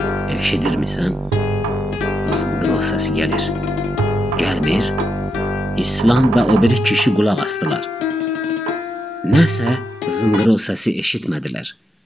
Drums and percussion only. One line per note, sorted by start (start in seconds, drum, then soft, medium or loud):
0.33 darbuka ka soft
0.65 darbuka tek medium
1.32 darbuka dum medium
1.48 darbuka ka soft
1.64 darbuka tek medium
2.15 darbuka ka soft
2.32 darbuka tek medium
2.65 darbuka ka soft
3.32 darbuka tek medium
3.99 darbuka dum medium
4.17 darbuka ka soft
4.32 darbuka tek medium
4.66 darbuka ka soft
4.98 darbuka tek medium
5.33 darbuka ka soft
5.67 darbuka ka soft
5.84 darbuka ka soft
5.99 darbuka tek soft
6.08 darbuka ka medium
6.16 darbuka tek medium
6.24 darbuka ka medium
6.33 darbuka tek medium
6.41 darbuka ka medium
6.49 darbuka tek medium
6.56 darbuka ka medium
6.66 darbuka dum medium
6.83 darbuka ka soft
6.99 darbuka tek soft
7.49 darbuka ka soft
7.66 darbuka tek soft
8.00 darbuka ka soft
8.33 darbuka ka soft
8.66 darbuka tek soft
9.32 darbuka dum medium
9.50 darbuka ka soft
9.66 darbuka tek medium
10.17 darbuka ka soft
10.33 darbuka tek medium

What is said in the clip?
"Eşidirmisən?" zınqrov səsi gəlir. Gəlmir. İslam və o biri kişi qulaq asdılar. Nəsə zınqrov səsi eşitmədilər.